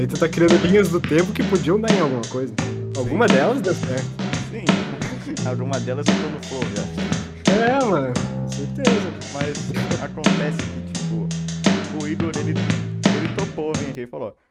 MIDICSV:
0, 0, Header, 1, 4, 480
1, 0, Start_track
1, 0, Key_signature, 0, "minor"
1, 0, Tempo, 697674
1, 1777, Time_signature, 4, 2, 24, 8
1, 9598, End_track
2, 0, Start_track
2, 0, Title_t, "Upright bass"
2, 0, Program_c, 0, 32
2, 0, Note_on_c, 0, 35, 104
2, 315, Note_off_c, 0, 35, 0
2, 342, Note_on_c, 0, 29, 84
2, 796, Note_off_c, 0, 29, 0
2, 820, Note_on_c, 0, 40, 100
2, 1275, Note_off_c, 0, 40, 0
2, 1301, Note_on_c, 0, 38, 85
2, 1539, Note_off_c, 0, 38, 0
2, 1539, Note_on_c, 0, 34, 93
2, 1766, Note_off_c, 0, 34, 0
2, 1780, Note_on_c, 0, 33, 107
2, 2235, Note_off_c, 0, 33, 0
2, 2261, Note_on_c, 0, 36, 76
2, 2487, Note_off_c, 0, 36, 0
2, 2501, Note_on_c, 0, 33, 87
2, 2727, Note_off_c, 0, 33, 0
2, 2741, Note_on_c, 0, 36, 87
2, 3195, Note_off_c, 0, 36, 0
2, 3222, Note_on_c, 0, 38, 96
2, 3451, Note_off_c, 0, 38, 0
2, 3451, Note_on_c, 0, 35, 103
2, 3682, Note_off_c, 0, 35, 0
2, 3703, Note_on_c, 0, 34, 99
2, 4156, Note_off_c, 0, 34, 0
2, 4179, Note_on_c, 0, 41, 80
2, 4634, Note_off_c, 0, 41, 0
2, 4659, Note_on_c, 0, 40, 95
2, 5139, Note_off_c, 0, 40, 0
2, 5139, Note_on_c, 0, 38, 86
2, 5366, Note_off_c, 0, 38, 0
2, 5381, Note_on_c, 0, 37, 91
2, 5607, Note_off_c, 0, 37, 0
2, 5618, Note_on_c, 0, 36, 107
2, 6101, Note_on_c, 0, 31, 78
2, 6112, Note_off_c, 0, 36, 0
2, 6555, Note_off_c, 0, 31, 0
2, 6582, Note_on_c, 0, 35, 89
2, 7036, Note_off_c, 0, 35, 0
2, 7059, Note_on_c, 0, 40, 100
2, 7286, Note_off_c, 0, 40, 0
2, 7291, Note_on_c, 0, 41, 88
2, 7522, Note_off_c, 0, 41, 0
2, 7538, Note_on_c, 0, 40, 99
2, 7994, Note_off_c, 0, 40, 0
2, 8021, Note_on_c, 0, 43, 79
2, 8377, Note_off_c, 0, 43, 0
2, 8499, Note_on_c, 0, 33, 103
2, 8954, Note_off_c, 0, 33, 0
2, 8980, Note_on_c, 0, 34, 101
2, 9207, Note_off_c, 0, 34, 0
2, 9211, Note_on_c, 0, 39, 88
2, 9442, Note_off_c, 0, 39, 0
2, 9459, Note_on_c, 0, 38, 99
2, 9598, Note_off_c, 0, 38, 0
2, 9598, End_track
3, 0, Start_track
3, 0, Title_t, "Muted upright bass strokes"
3, 8394, Note_on_c, 9, 29, 48
3, 8463, Note_off_c, 9, 29, 0
3, 9598, End_track
4, 0, Start_track
4, 0, Title_t, "Drums"
4, 105, Note_on_c, 9, 42, 65
4, 174, Note_off_c, 9, 42, 0
4, 225, Note_on_c, 9, 42, 52
4, 294, Note_off_c, 9, 42, 0
4, 333, Note_on_c, 9, 42, 84
4, 347, Note_on_c, 9, 38, 95
4, 401, Note_off_c, 9, 42, 0
4, 416, Note_off_c, 9, 38, 0
4, 473, Note_on_c, 9, 42, 43
4, 542, Note_off_c, 9, 42, 0
4, 585, Note_on_c, 9, 42, 79
4, 653, Note_off_c, 9, 42, 0
4, 717, Note_on_c, 9, 36, 80
4, 785, Note_off_c, 9, 36, 0
4, 815, Note_on_c, 9, 42, 82
4, 884, Note_off_c, 9, 42, 0
4, 966, Note_on_c, 9, 38, 32
4, 1034, Note_off_c, 9, 38, 0
4, 1069, Note_on_c, 9, 42, 69
4, 1137, Note_off_c, 9, 42, 0
4, 1293, Note_on_c, 9, 42, 83
4, 1307, Note_on_c, 9, 38, 98
4, 1362, Note_off_c, 9, 42, 0
4, 1376, Note_off_c, 9, 38, 0
4, 1537, Note_on_c, 9, 42, 81
4, 1605, Note_off_c, 9, 42, 0
4, 1777, Note_on_c, 9, 42, 91
4, 1778, Note_on_c, 9, 36, 106
4, 1846, Note_off_c, 9, 42, 0
4, 1847, Note_off_c, 9, 36, 0
4, 2028, Note_on_c, 9, 42, 65
4, 2097, Note_off_c, 9, 42, 0
4, 2256, Note_on_c, 9, 42, 83
4, 2270, Note_on_c, 9, 38, 104
4, 2325, Note_off_c, 9, 42, 0
4, 2339, Note_off_c, 9, 38, 0
4, 2506, Note_on_c, 9, 46, 56
4, 2575, Note_off_c, 9, 46, 0
4, 2637, Note_on_c, 9, 36, 89
4, 2706, Note_off_c, 9, 36, 0
4, 2734, Note_on_c, 9, 42, 80
4, 2803, Note_off_c, 9, 42, 0
4, 2884, Note_on_c, 9, 38, 33
4, 2952, Note_off_c, 9, 38, 0
4, 2980, Note_on_c, 9, 36, 87
4, 2985, Note_on_c, 9, 42, 68
4, 3049, Note_off_c, 9, 36, 0
4, 3054, Note_off_c, 9, 42, 0
4, 3211, Note_on_c, 9, 42, 76
4, 3225, Note_on_c, 9, 38, 105
4, 3280, Note_off_c, 9, 42, 0
4, 3294, Note_off_c, 9, 38, 0
4, 3451, Note_on_c, 9, 36, 94
4, 3453, Note_on_c, 9, 42, 71
4, 3519, Note_off_c, 9, 36, 0
4, 3522, Note_off_c, 9, 42, 0
4, 3694, Note_on_c, 9, 42, 96
4, 3762, Note_off_c, 9, 42, 0
4, 3944, Note_on_c, 9, 42, 68
4, 4013, Note_off_c, 9, 42, 0
4, 4171, Note_on_c, 9, 42, 88
4, 4185, Note_on_c, 9, 38, 104
4, 4239, Note_off_c, 9, 42, 0
4, 4254, Note_off_c, 9, 38, 0
4, 4422, Note_on_c, 9, 46, 55
4, 4491, Note_off_c, 9, 46, 0
4, 4555, Note_on_c, 9, 36, 90
4, 4624, Note_off_c, 9, 36, 0
4, 4652, Note_on_c, 9, 42, 83
4, 4721, Note_off_c, 9, 42, 0
4, 4800, Note_on_c, 9, 38, 33
4, 4869, Note_off_c, 9, 38, 0
4, 4899, Note_on_c, 9, 36, 86
4, 4903, Note_on_c, 9, 42, 73
4, 4967, Note_off_c, 9, 36, 0
4, 4972, Note_off_c, 9, 42, 0
4, 5129, Note_on_c, 9, 42, 91
4, 5142, Note_on_c, 9, 38, 102
4, 5197, Note_off_c, 9, 42, 0
4, 5211, Note_off_c, 9, 38, 0
4, 5278, Note_on_c, 9, 36, 79
4, 5347, Note_off_c, 9, 36, 0
4, 5370, Note_on_c, 9, 42, 85
4, 5439, Note_off_c, 9, 42, 0
4, 5611, Note_on_c, 9, 42, 96
4, 5615, Note_on_c, 9, 36, 126
4, 5680, Note_off_c, 9, 42, 0
4, 5684, Note_off_c, 9, 36, 0
4, 5862, Note_on_c, 9, 42, 69
4, 5931, Note_off_c, 9, 42, 0
4, 6088, Note_on_c, 9, 42, 87
4, 6102, Note_on_c, 9, 38, 98
4, 6157, Note_off_c, 9, 42, 0
4, 6171, Note_off_c, 9, 38, 0
4, 6339, Note_on_c, 9, 46, 57
4, 6408, Note_off_c, 9, 46, 0
4, 6474, Note_on_c, 9, 36, 90
4, 6542, Note_off_c, 9, 36, 0
4, 6570, Note_on_c, 9, 42, 91
4, 6638, Note_off_c, 9, 42, 0
4, 6717, Note_on_c, 9, 38, 36
4, 6786, Note_off_c, 9, 38, 0
4, 6817, Note_on_c, 9, 36, 94
4, 6819, Note_on_c, 9, 42, 70
4, 6886, Note_off_c, 9, 36, 0
4, 6888, Note_off_c, 9, 42, 0
4, 7046, Note_on_c, 9, 42, 86
4, 7060, Note_on_c, 9, 38, 113
4, 7115, Note_off_c, 9, 42, 0
4, 7128, Note_off_c, 9, 38, 0
4, 7289, Note_on_c, 9, 36, 96
4, 7290, Note_on_c, 9, 42, 81
4, 7357, Note_off_c, 9, 36, 0
4, 7358, Note_off_c, 9, 42, 0
4, 7532, Note_on_c, 9, 42, 103
4, 7601, Note_off_c, 9, 42, 0
4, 7781, Note_on_c, 9, 42, 70
4, 7849, Note_off_c, 9, 42, 0
4, 7901, Note_on_c, 9, 42, 54
4, 7969, Note_off_c, 9, 42, 0
4, 8009, Note_on_c, 9, 42, 85
4, 8024, Note_on_c, 9, 38, 98
4, 8078, Note_off_c, 9, 42, 0
4, 8092, Note_off_c, 9, 38, 0
4, 8147, Note_on_c, 9, 42, 49
4, 8216, Note_off_c, 9, 42, 0
4, 8258, Note_on_c, 9, 42, 75
4, 8327, Note_off_c, 9, 42, 0
4, 8393, Note_on_c, 9, 36, 87
4, 8462, Note_off_c, 9, 36, 0
4, 8488, Note_on_c, 9, 42, 83
4, 8557, Note_off_c, 9, 42, 0
4, 8639, Note_on_c, 9, 38, 31
4, 8708, Note_off_c, 9, 38, 0
4, 8737, Note_on_c, 9, 36, 92
4, 8741, Note_on_c, 9, 42, 75
4, 8806, Note_off_c, 9, 36, 0
4, 8810, Note_off_c, 9, 42, 0
4, 8968, Note_on_c, 9, 42, 86
4, 8982, Note_on_c, 9, 38, 107
4, 9037, Note_off_c, 9, 42, 0
4, 9051, Note_off_c, 9, 38, 0
4, 9118, Note_on_c, 9, 36, 83
4, 9187, Note_off_c, 9, 36, 0
4, 9210, Note_on_c, 9, 36, 92
4, 9212, Note_on_c, 9, 42, 74
4, 9278, Note_off_c, 9, 36, 0
4, 9280, Note_off_c, 9, 42, 0
4, 9456, Note_on_c, 9, 42, 101
4, 9457, Note_on_c, 9, 36, 115
4, 9525, Note_off_c, 9, 42, 0
4, 9526, Note_off_c, 9, 36, 0
4, 9598, End_track
0, 0, End_of_file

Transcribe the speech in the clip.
aí tu tá criando linhas do tempo que podiam dar em alguma coisa, entendeu? Alguma Sim. delas deu certo. Sim, alguma delas eu tô no flow já. É, mano, com certeza. Mas acontece que, tipo, o Igor, ele, ele topou, vem aqui e falou: